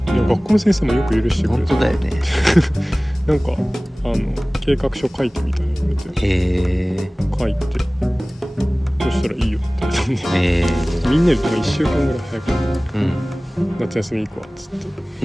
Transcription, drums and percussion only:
0.08 closed hi-hat medium
0.08 high bongo soft
0.49 closed hi-hat medium
0.49 high bongo medium
0.72 closed hi-hat soft
0.89 closed hi-hat medium
1.12 closed hi-hat medium
1.12 high bongo medium
1.30 kick medium
1.30 cross-stick loud
1.30 closed hi-hat medium
1.53 closed hi-hat soft
1.71 open hi-hat medium
1.71 low bongo medium
1.94 high bongo medium
2.11 closed hi-hat medium
2.11 high bongo medium
2.52 closed hi-hat medium
2.74 closed hi-hat medium
2.92 kick loud
2.92 cross-stick medium
2.92 closed hi-hat medium
3.15 closed hi-hat medium
3.33 open hi-hat medium
3.33 high bongo medium
3.74 cross-stick medium
3.74 closed hi-hat medium
3.74 high bongo medium
3.97 closed hi-hat soft
4.14 closed hi-hat medium
4.36 closed hi-hat medium
4.36 high bongo medium
4.54 kick medium
4.54 cross-stick loud
4.54 closed hi-hat medium
4.78 closed hi-hat soft
4.95 open hi-hat medium
4.95 low bongo medium
5.18 high bongo medium
5.36 closed hi-hat loud
5.36 high bongo medium
5.76 closed hi-hat medium
5.99 closed hi-hat medium
6.16 kick medium
6.16 cross-stick medium
6.16 closed hi-hat medium
6.40 closed hi-hat medium
6.57 closed hi-hat medium
6.57 high bongo medium
6.98 closed hi-hat medium
6.98 high bongo medium
7.21 closed hi-hat soft
7.39 closed hi-hat medium
7.61 closed hi-hat medium
7.61 high bongo medium
7.79 kick loud
7.79 cross-stick loud
7.79 closed hi-hat medium
8.03 closed hi-hat soft
8.20 open hi-hat medium
8.20 low bongo medium
8.42 high bongo medium
8.60 closed hi-hat medium
8.60 high bongo medium
9.00 closed hi-hat medium
9.23 closed hi-hat medium
9.41 kick loud
9.41 cross-stick medium
9.41 closed hi-hat medium
9.64 closed hi-hat medium
9.82 closed hi-hat medium
9.82 high bongo medium
10.23 closed hi-hat medium
10.23 high bongo medium
10.47 closed hi-hat soft
10.64 closed hi-hat medium
10.87 closed hi-hat medium
10.87 high bongo medium
11.05 kick medium
11.05 snare soft
11.45 snare medium
11.45 low bongo medium
11.68 floor tom medium
11.68 high bongo medium
11.85 kick loud
11.85 snare medium
11.85 high bongo medium
12.49 kick loud
12.49 crash medium
12.49 high bongo medium

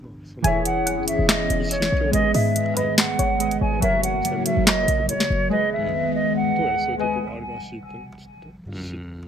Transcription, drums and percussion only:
0.44 closed hi-hat medium
0.65 closed hi-hat medium
0.87 closed hi-hat medium
1.08 closed hi-hat medium
1.29 snare loud
1.29 clap medium
1.29 closed hi-hat medium
1.50 closed hi-hat medium
1.71 closed hi-hat medium
1.82 snare medium
2.13 closed hi-hat medium
2.34 open hi-hat medium
2.56 closed hi-hat medium
2.77 closed hi-hat medium
2.98 snare loud
2.98 clap medium
2.98 closed hi-hat medium
3.19 closed hi-hat medium
3.40 closed hi-hat medium
3.51 closed hi-hat soft
3.82 closed hi-hat medium
4.03 closed hi-hat medium
4.25 closed hi-hat medium
4.46 closed hi-hat medium
4.67 snare loud
4.67 clap loud
4.67 closed hi-hat medium
4.88 closed hi-hat medium
5.09 closed hi-hat medium
5.20 snare medium

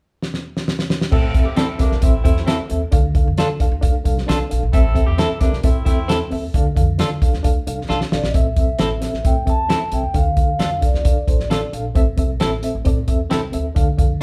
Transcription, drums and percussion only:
0.23 snare medium
0.34 snare soft
0.57 snare medium
0.68 snare medium
0.79 snare medium
0.90 snare medium
1.01 snare medium
1.12 kick loud
1.12 crash medium
1.34 kick medium
1.34 closed hi-hat medium
1.56 snare loud
1.56 closed hi-hat medium
1.79 kick medium
1.79 snare soft
1.79 closed hi-hat medium
1.92 snare soft
2.02 kick loud
2.02 closed hi-hat medium
2.25 kick medium
2.25 closed hi-hat medium
2.37 snare soft
2.48 snare medium
2.48 closed hi-hat medium
2.70 closed hi-hat medium
2.92 kick loud
2.92 closed hi-hat medium
3.15 kick loud
3.15 closed hi-hat medium
3.38 snare loud
3.38 closed hi-hat medium
3.60 kick medium
3.60 closed hi-hat medium
3.83 kick loud
3.83 closed hi-hat medium
4.05 kick medium
4.05 closed hi-hat medium
4.18 snare soft
4.29 snare medium
4.29 closed hi-hat medium
4.51 closed hi-hat medium
4.73 kick loud
4.73 closed hi-hat medium
4.95 kick medium
4.95 closed hi-hat medium
5.18 snare medium
5.18 closed hi-hat medium
5.41 kick medium
5.41 snare soft
5.41 closed hi-hat medium
5.53 snare soft
5.64 kick loud
5.64 closed hi-hat medium
5.86 kick medium
5.86 closed hi-hat medium
6.09 snare medium
6.09 closed hi-hat medium
6.31 open hi-hat soft
6.54 kick loud
6.54 closed hi-hat medium
6.76 kick loud
6.76 closed hi-hat medium
6.99 snare loud
6.99 closed hi-hat medium
7.22 kick medium
7.22 closed hi-hat medium
7.34 snare soft
7.44 kick medium
7.44 closed hi-hat medium
7.67 closed hi-hat medium
7.90 snare soft
8.01 snare medium
8.12 snare medium
8.24 snare medium
8.34 kick loud
8.34 closed hi-hat medium
8.57 kick medium
8.57 closed hi-hat medium
8.79 snare medium
8.79 closed hi-hat medium
9.02 snare soft
9.02 closed hi-hat medium
9.14 snare soft
9.25 kick medium
9.25 closed hi-hat medium
9.47 kick medium
9.47 closed hi-hat medium
9.70 snare medium
9.70 closed hi-hat medium
9.92 closed hi-hat medium
10.14 kick loud
10.14 closed hi-hat medium
10.37 kick medium
10.37 closed hi-hat medium
10.59 snare medium
10.59 closed hi-hat medium
10.82 kick medium
10.82 closed hi-hat medium
10.94 snare soft
11.05 kick medium
11.05 closed hi-hat medium
11.28 kick medium
11.28 closed hi-hat medium
11.40 snare soft
11.51 snare loud
11.51 closed hi-hat medium
11.73 closed hi-hat medium
11.95 kick loud
11.95 closed hi-hat medium
12.18 kick medium
12.18 closed hi-hat medium
12.40 snare medium
12.40 closed hi-hat medium
12.63 closed hi-hat medium
12.85 kick medium
12.85 closed hi-hat medium
13.08 kick medium
13.08 closed hi-hat medium
13.31 snare medium
13.31 closed hi-hat medium
13.53 closed hi-hat medium
13.76 kick loud
13.76 closed hi-hat medium
13.98 kick medium
13.98 closed hi-hat medium

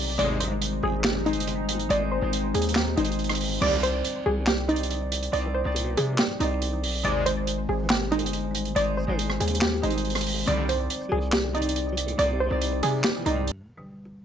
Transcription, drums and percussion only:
0.19 closed hi-hat medium
0.40 closed hi-hat medium
0.62 closed hi-hat medium
1.04 snare loud
1.04 clap loud
1.26 closed hi-hat soft
1.33 closed hi-hat medium
1.40 closed hi-hat medium
1.47 closed hi-hat medium
1.69 closed hi-hat medium
1.79 closed hi-hat soft
1.90 closed hi-hat medium
2.33 closed hi-hat medium
2.54 closed hi-hat medium
2.62 closed hi-hat medium
2.69 closed hi-hat medium
2.75 snare loud
2.75 clap medium
2.97 closed hi-hat medium
3.05 closed hi-hat medium
3.12 closed hi-hat medium
3.19 closed hi-hat soft
3.24 closed hi-hat medium
3.29 cross-stick medium
3.29 closed hi-hat medium
3.35 closed hi-hat medium
3.41 open hi-hat medium
3.62 crash loud
3.83 closed hi-hat medium
4.05 closed hi-hat medium
4.47 snare loud
4.47 clap medium
4.69 closed hi-hat soft
4.76 closed hi-hat medium
4.83 closed hi-hat medium
4.91 closed hi-hat medium
5.12 closed hi-hat medium
5.23 closed hi-hat soft
5.33 closed hi-hat medium
5.76 closed hi-hat medium
5.97 closed hi-hat medium
6.18 snare loud
6.18 clap medium
6.40 closed hi-hat medium
6.62 closed hi-hat medium
6.84 open hi-hat medium
7.05 closed hi-hat medium
7.26 closed hi-hat medium
7.47 closed hi-hat medium
7.89 snare loud
7.89 clap medium
8.12 closed hi-hat soft
8.19 closed hi-hat medium
8.26 closed hi-hat medium
8.33 closed hi-hat medium
8.55 closed hi-hat medium
8.65 closed hi-hat soft
8.76 closed hi-hat medium
9.19 closed hi-hat medium
9.30 cross-stick medium
9.40 closed hi-hat medium
9.48 closed hi-hat medium
9.55 closed hi-hat medium
9.61 snare loud
9.61 clap medium
9.83 closed hi-hat medium
9.90 closed hi-hat medium
9.98 closed hi-hat medium
10.05 closed hi-hat soft
10.10 closed hi-hat medium
10.15 cross-stick medium
10.15 closed hi-hat medium
10.21 closed hi-hat medium
10.27 open hi-hat loud
10.48 closed hi-hat medium
10.69 closed hi-hat medium
10.90 closed hi-hat medium
11.32 snare loud
11.32 clap medium
11.55 closed hi-hat soft
11.62 closed hi-hat medium
11.69 closed hi-hat medium
11.76 closed hi-hat medium
11.97 closed hi-hat medium
12.08 closed hi-hat soft
12.19 closed hi-hat medium
12.62 closed hi-hat medium
12.83 closed hi-hat medium
13.04 snare loud
13.04 clap loud
13.26 closed hi-hat medium
13.47 closed hi-hat medium

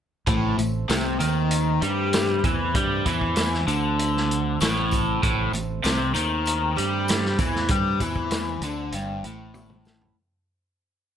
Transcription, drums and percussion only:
0.27 kick loud
0.27 closed hi-hat loud
0.27 tambourine soft
0.59 closed hi-hat medium
0.59 tambourine medium
0.89 snare loud
0.89 closed hi-hat medium
0.89 tambourine loud
1.20 closed hi-hat medium
1.20 tambourine medium
1.51 closed hi-hat loud
1.51 tambourine medium
1.82 closed hi-hat medium
1.82 tambourine soft
2.13 snare loud
2.13 closed hi-hat medium
2.13 tambourine loud
2.44 kick medium
2.44 closed hi-hat medium
2.44 tambourine medium
2.75 kick loud
2.75 closed hi-hat loud
2.75 tambourine soft
3.06 kick medium
3.06 closed hi-hat medium
3.06 tambourine medium
3.21 kick medium
3.36 snare loud
3.36 closed hi-hat medium
3.36 tambourine loud
3.54 snare soft
3.68 closed hi-hat medium
3.68 tambourine medium
3.99 closed hi-hat loud
3.99 tambourine medium
4.17 snare soft
4.31 closed hi-hat medium
4.60 snare loud
4.60 closed hi-hat medium
4.60 tambourine loud
4.91 kick medium
4.91 closed hi-hat medium
4.91 tambourine medium
5.23 kick loud
5.23 closed hi-hat medium
5.23 tambourine soft
5.53 closed hi-hat medium
5.53 tambourine medium
5.84 snare loud
5.84 closed hi-hat medium
5.84 tambourine loud
6.14 closed hi-hat medium
6.14 tambourine medium
6.46 closed hi-hat loud
6.46 tambourine medium
6.76 closed hi-hat medium
6.76 tambourine soft
7.08 snare loud
7.08 closed hi-hat loud
7.08 tambourine loud
7.25 snare soft
7.39 kick medium
7.39 closed hi-hat medium
7.39 tambourine medium
7.56 snare soft
7.68 kick loud
7.68 closed hi-hat loud
7.68 tambourine soft
8.00 kick medium
8.00 closed hi-hat medium
8.00 tambourine medium
8.16 kick medium
8.31 snare loud
8.31 closed hi-hat medium
8.31 tambourine loud
8.62 closed hi-hat medium
8.62 tambourine medium
8.92 closed hi-hat loud
8.92 tambourine medium
9.24 closed hi-hat medium
9.24 tambourine soft
9.54 high tom medium
9.54 tambourine loud
9.70 mid tom medium
9.85 snare medium
9.85 tambourine medium
10.01 floor tom medium

